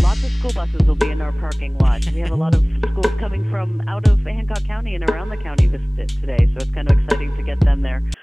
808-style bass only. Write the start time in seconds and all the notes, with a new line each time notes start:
0.00 A1
0.80 A1
1.80 A1
2.32 E3
2.53 A1
3.34 A2
4.06 G1
5.59 G1
6.39 G1
6.90 G1
7.41 B1
7.62 A1